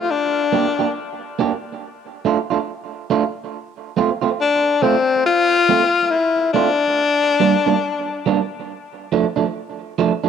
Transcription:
Already playing: F4
0.11 D4
0.53 A#3 D4 G4
0.79 A#3 D4 G4
1.39 A#3 D4 G4
2.25 A3 D4 F4
2.50 A3 D4 F4
3.10 A3 D4 F4
3.97 A3 C4 F4
4.21 A3 C4 F4
4.41 D4
4.82 A3 C4 F4
5.26 F4
5.69 A3 C4 F4
6.11 E4
6.54 A3 C4 D4 F4
7.40 G3 A#3 D4
7.66 G3 A#3 D4
8.26 G3 A#3 D4
9.12 F3 A3 D4
9.36 F3 A3 D4
9.98 F3 A3 D4
10.24 F3 A3 D4

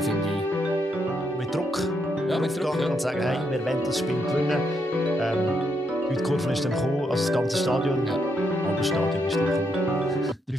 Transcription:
Already playing: D3 D4 G4
0.10 E3 B4
0.39 G4
0.52 E3 B4
0.65 G4 D5
0.93 F#3 F#4 C#5
1.07 C#3 D4 F#5
1.21 F#4 G4
1.48 B3 E4 D5
1.63 D4 C#5
1.76 F#3 G4
1.89 E3
2.03 F#3 D4 D5
2.17 D3 G4
2.31 E3 C#4 F#4 B4
2.59 A4
2.72 E3 C#4 B4
2.86 A4 D5
3.13 F#3 F#4 C#5
3.27 C#3 D4 F#5
3.41 F#4 A4
3.68 B3 E4 D5
3.82 D4 C#5
3.96 F#3 A4
4.09 E3
4.23 F#3 D4 D5
4.37 D3 A4
4.51 E3 B4
4.78 A4
4.92 E3 C#4 B4
5.05 A4 D5
5.33 F#3 F#4 C#5
5.47 C#3 D4 F#5
5.61 F#4 A4
5.89 B3 E4 D5
6.02 D4 C#5
6.16 F#3 A4
6.30 E3
6.44 F#3 D4 D5
6.57 D3 A4
6.71 E3 D4 G4 B4 E5
6.99 G4
7.12 E3 C#4 B4
7.26 G4 D5
7.53 F#3 F#4 C#5
7.67 C#3 D4 F#5
7.81 F#4 G4
7.95 D3
8.09 B3 E4 D5
8.23 D4 C#5
8.37 F#3 G4
8.50 E3
8.64 F#3 D4 D5
8.77 D3 G4
8.91 E3 B4 E5
9.20 G4
9.32 E3 C#4 B4
9.46 G4 D5
9.74 F#3 F#4 C#5
9.87 C#3 D4 F#5
10.02 F#4 G4
10.15 D3
10.29 B3

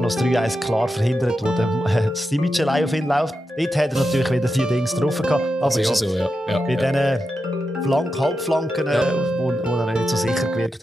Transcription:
Already playing: F3 F4
0.03 C5
0.09 A4
0.17 C4 G4
0.34 E5
0.48 G4 G5
0.65 E5
0.80 E5
0.97 C5
1.12 C5
1.29 A#4 G5
1.43 F3 A4
1.60 A4
1.92 A4 C5
2.07 A4
2.38 F3 F4
2.55 C5
2.70 C4
2.87 E5
3.01 G5
3.18 E5
3.33 E5
3.49 C5
3.64 C5
3.81 G5
3.95 F3 C5
4.13 A4
4.45 A4 C5
4.59 A4 D5
4.91 F3 F4
5.08 C5
5.23 C4 C5
5.39 E5
5.70 E5
5.85 C5 E5
6.02 C5
6.16 A4 C5
6.33 G5
6.48 F3 E5
6.56 F5
6.65 D5
6.73 C5
6.80 D5
6.89 E5
6.97 A4 D5
7.05 C5
7.12 D5
7.21 E5
7.29 C5
7.37 A#4
7.44 F3 A4
7.53 G4
7.61 A4
7.68 A#4
7.75 C4 A4
7.84 G4
7.92 A4
7.99 A#4
8.06 A4
8.15 G4
8.23 A4 E5
8.31 A#4
8.38 A4
8.47 G4
8.55 A4
8.62 A#4
8.70 A4 C5
8.78 G4
8.87 A4
8.94 G4
9.01 F3 C5
9.18 A4
9.49 A4 C5
9.64 A4
9.95 F3 F4 A4
10.12 C5
10.28 C4 C5
10.44 E5
10.59 G5

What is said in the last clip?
noch das 3-1 klar verhindert, wo der äh, Simic allein auf ihn läuft. Dort hat er natürlich wieder die Dings getroffen gehabt. Aber das ist ja so, ja. ja, bei ja. diesen Flank, Halbflanken, Ja. äh, wo, wo er nicht so sicher gewirkt